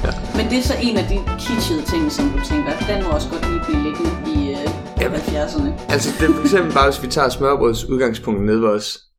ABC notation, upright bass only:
X:1
M:4/4
L:1/8
Q:"Swing" 1/4=195
K:D
V:1 name="Upright bass" clef=bass
D,, F,, D,, z D,, z A,, z | A,,, C,, A,,, z C,, z F,,, z | G,,, B,,, G,,, z G,,, z C,, z | D,, F,, D,, z F,, z F,, z |
D,, F,, D,, z D,, z A,, z | D,,8- | D,,8 |]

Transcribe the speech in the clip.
Ja. Men det er så en af de kitschede ting, som du tænker, den må også godt lige blive liggende i øh, Jamen. 70'erne. Altså det er for eksempel bare, hvis vi tager smørbrøds udgangspunkt nede ved os,